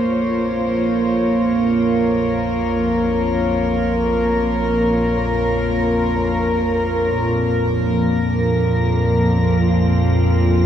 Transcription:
Already playing: synth drone A#1 F2, cello section A#3 F4 C5 C#5, ambient pad A#4
1.80 cello section A#4
7.19 cello section A#2, ambient pad A#4
7.90 cello section F3
9.39 cello section C4
9.68 cello section F4

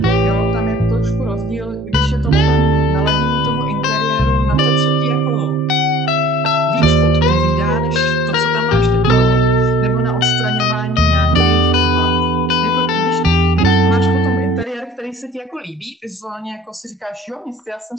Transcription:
0.00 tine electric piano A3 E4 G4
0.04 fingered electric bass A1, clean electric guitar G4, tine electric piano B4
0.08 tine electric piano C#5
0.80 fingered electric bass A1
1.93 fingered electric bass C#2, clean electric guitar B4
2.26 tine electric piano D3 C4
2.31 fingered electric bass D2, tine electric piano E4 F#4 D5, clean electric guitar A4
2.39 tine electric piano G4
3.07 clean electric guitar B4
3.44 fingered electric bass A1
3.84 clean electric guitar C5
4.19 fingered electric bass C2
4.52 tine electric piano D3 C4
4.57 tine electric piano E4 G4 C5, clean electric guitar D5
5.70 clean electric guitar F#5
6.07 tine electric piano E5, clean electric guitar E5
6.45 clean electric guitar E5, tine electric piano A5
6.78 tine electric piano D#3 A#3
6.82 fingered electric bass D#2, tine electric piano F4 G4, clean electric guitar D5
6.87 tine electric piano C5
7.22 clean electric guitar C5
7.74 clean electric guitar A#4
7.96 clean electric guitar C5
8.34 clean electric guitar A#4
8.71 fingered electric bass A1, clean electric guitar G4
9.05 tine electric piano B2 B3, clean electric guitar G#4
9.09 fingered electric bass B1, tine electric piano F#4 A4, clean electric guitar A4
9.13 tine electric piano D#5
10.22 clean electric guitar F#5
10.60 fingered electric bass D#2, clean electric guitar D#5
10.97 fingered electric bass D#2, clean electric guitar D#5
11.32 tine electric piano E3 B3 D4, clean electric guitar D5
11.36 fingered electric bass E2, tine electric piano G4 A4 F#5
11.74 clean electric guitar B4
12.50 clean electric guitar B4
12.89 clean electric guitar A4
13.25 fingered electric bass E2, clean electric guitar G4
13.57 tine electric piano F#3 C4, clean electric guitar G#4
13.62 fingered electric bass F#2, tine electric piano E4 A4, clean electric guitar A4
13.66 tine electric piano F#5

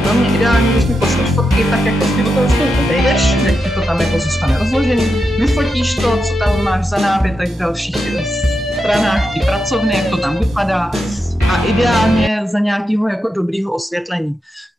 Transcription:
0.02 fingered electric bass G1, overdriven electric guitar G2 D3 G3, tonewheel organ D4 G4 D5 G5, snare, open hi-hat
0.28 open hi-hat
0.52 fingered electric bass C2, overdriven electric guitar C3 G3 C4, tonewheel organ C4 F4 C5 F5, kick, open hi-hat
0.77 fingered electric bass F1, overdriven electric guitar F2 C3, kick, open hi-hat
1.02 fingered electric bass F1, overdriven electric guitar F2 C3 F3, snare, open hi-hat
1.26 fingered electric bass F1, overdriven electric guitar F2 C3, open hi-hat
1.50 fingered electric bass G1, overdriven electric guitar G2 D3 G3, tonewheel organ D4 G4 D5 G5, kick, open hi-hat
1.75 open hi-hat
2.00 snare, open hi-hat
2.25 open hi-hat
2.49 fingered electric bass A#1, overdriven electric guitar A#2 F3 A#3, tonewheel organ A#3 F4 A#4 F5, kick, open hi-hat
2.74 kick, open hi-hat
2.99 fingered electric bass C2, overdriven electric guitar C3 G3 C4, tonewheel organ C4 G4 C5 G5, lead electric guitar G5, kick
3.15 lead electric guitar E5
3.24 kick
3.32 lead electric guitar D5
3.37 snare
3.48 fingered electric bass F1, lead electric guitar C5, kick, crash
3.62 lead electric guitar D5, snare
3.73 fingered electric bass F1
3.83 lead electric guitar C5
3.98 fingered electric bass F1, lead electric guitar D5, snare, open hi-hat
4.23 fingered electric bass F1
4.47 fingered electric bass F1, lead electric guitar C5, kick, open hi-hat
4.73 fingered electric bass F1, lead electric guitar A4
4.97 fingered electric bass F1, snare, open hi-hat
5.22 fingered electric bass F1, kick
5.47 fingered electric bass F1, lead electric guitar A4, kick, open hi-hat
5.65 lead electric guitar C5
5.71 fingered electric bass F1
5.82 lead electric guitar C5
5.96 fingered electric bass F1, lead electric guitar A4, snare, open hi-hat
6.21 fingered electric bass F1
6.46 fingered electric bass F1, kick, open hi-hat
6.70 fingered electric bass F1
6.94 fingered electric bass A1, snare, open hi-hat
7.20 fingered electric bass A#1, kick
7.44 fingered electric bass A#1, open hi-hat
7.69 fingered electric bass A#1
7.93 fingered electric bass A#1, lead electric guitar C5, snare, open hi-hat
8.18 fingered electric bass A#1, lead electric guitar D5
8.44 fingered electric bass A#1, kick, open hi-hat
8.69 fingered electric bass A#1, snare
8.79 lead electric guitar E5
8.93 fingered electric bass A#1, snare, open hi-hat
9.17 fingered electric bass A#1, lead electric guitar F5, kick
9.41 fingered electric bass A#1, lead electric guitar D5, kick, open hi-hat
9.67 fingered electric bass A#1
9.92 fingered electric bass A#1, snare, open hi-hat
10.09 lead electric guitar C5
10.17 fingered electric bass A#1
10.42 fingered electric bass A#1, kick, open hi-hat
10.67 fingered electric bass A#1
10.92 fingered electric bass A#1, snare, open hi-hat
11.17 fingered electric bass E1
11.41 fingered electric bass F1, overdriven electric guitar F2 C3 A3 C4 F4, kick, open hi-hat
11.45 overdriven electric guitar F3
11.56 snare
11.67 fingered electric bass F1
11.92 fingered electric bass F1, lead electric guitar C5, snare, open hi-hat
12.17 fingered electric bass F1, lead electric guitar D5

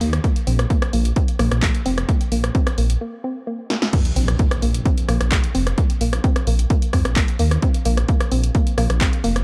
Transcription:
0.01 detuned saw bass D#2, synth arpeggio sound A#3, open hi-hat
0.13 cross-stick, closed hi-hat
0.24 synth arpeggio sound A#3, kick, closed hi-hat
0.36 closed hi-hat
0.47 detuned saw bass A#1, synth arpeggio sound C4, open hi-hat
0.59 cross-stick, closed hi-hat
0.70 synth arpeggio sound A#3, kick, closed hi-hat
0.82 cross-stick, closed hi-hat
0.93 detuned saw bass A#1, synth arpeggio sound A#3, open hi-hat
1.05 closed hi-hat
1.16 synth arpeggio sound C4, kick, closed hi-hat
1.28 closed hi-hat
1.39 detuned saw bass A#1, synth arpeggio sound A#3, cross-stick, open hi-hat
1.51 detuned saw bass A#1, cross-stick, closed hi-hat
1.62 synth arpeggio sound A#3, kick, clap, closed hi-hat
1.75 closed hi-hat
1.85 detuned saw bass F1, synth arpeggio sound C4, open hi-hat
1.98 cross-stick, closed hi-hat
2.09 synth arpeggio sound A#3, kick, closed hi-hat
2.21 closed hi-hat
2.32 detuned saw bass A#1, synth arpeggio sound A#3, open hi-hat
2.44 cross-stick, closed hi-hat
2.55 synth arpeggio sound C4, kick, closed hi-hat
2.67 cross-stick, closed hi-hat
2.78 detuned saw bass A#1, synth arpeggio sound A#3, open hi-hat
2.90 closed hi-hat
3.01 synth arpeggio sound A#3
3.24 synth arpeggio sound C4
3.47 synth arpeggio sound A#3
3.70 synth arpeggio sound A#3, snare
3.82 snare
3.93 synth arpeggio sound A#3, kick, closed hi-hat, crash, impact
4.05 closed hi-hat
4.16 detuned saw bass A#1, synth arpeggio sound C4, open hi-hat
4.28 cross-stick, closed hi-hat
4.39 synth arpeggio sound A#3, kick, closed hi-hat
4.51 cross-stick, closed hi-hat
4.62 detuned saw bass A#1, synth arpeggio sound A#3, open hi-hat
4.74 closed hi-hat
4.85 synth arpeggio sound C4, kick, closed hi-hat
4.98 closed hi-hat
5.09 detuned saw bass A#1, synth arpeggio sound A#3, cross-stick, open hi-hat
5.21 detuned saw bass A#1, cross-stick, closed hi-hat
5.32 synth arpeggio sound A#3, kick, clap, closed hi-hat
5.44 closed hi-hat
5.55 detuned saw bass F1, synth arpeggio sound C4, open hi-hat
5.67 cross-stick, closed hi-hat
5.78 synth arpeggio sound A#3, kick, closed hi-hat
5.90 closed hi-hat
6.01 detuned saw bass A#1, synth arpeggio sound A#3, open hi-hat
6.13 cross-stick, closed hi-hat
6.24 synth arpeggio sound C4, kick, closed hi-hat
6.36 cross-stick, closed hi-hat
6.47 detuned saw bass A#1, synth arpeggio sound A#3, open hi-hat
6.59 closed hi-hat
6.70 synth arpeggio sound A#3, kick, closed hi-hat
6.82 closed hi-hat
6.93 detuned saw bass F2, synth arpeggio sound C4, kick, cross-stick, open hi-hat
7.05 detuned saw bass A#1, cross-stick, closed hi-hat
7.16 synth arpeggio sound A#3, kick, clap, closed hi-hat
7.28 closed hi-hat
7.39 detuned saw bass D#2, synth arpeggio sound A#3, open hi-hat
7.51 cross-stick, closed hi-hat
7.62 synth arpeggio sound C4, kick, closed hi-hat
7.74 closed hi-hat
7.85 detuned saw bass A#1, synth arpeggio sound A#3, open hi-hat
7.97 cross-stick, closed hi-hat
8.08 synth arpeggio sound A#3, kick, closed hi-hat
8.21 cross-stick, closed hi-hat
8.32 detuned saw bass A#1, synth arpeggio sound C4, open hi-hat
8.44 closed hi-hat
8.55 synth arpeggio sound A#3, kick, closed hi-hat
8.67 closed hi-hat
8.78 detuned saw bass A#1, synth arpeggio sound A#3, cross-stick, open hi-hat
8.90 detuned saw bass A#1, cross-stick, closed hi-hat
9.01 synth arpeggio sound C4, kick, clap, closed hi-hat
9.13 closed hi-hat
9.24 detuned saw bass F1, synth arpeggio sound A#3, open hi-hat
9.36 cross-stick, closed hi-hat

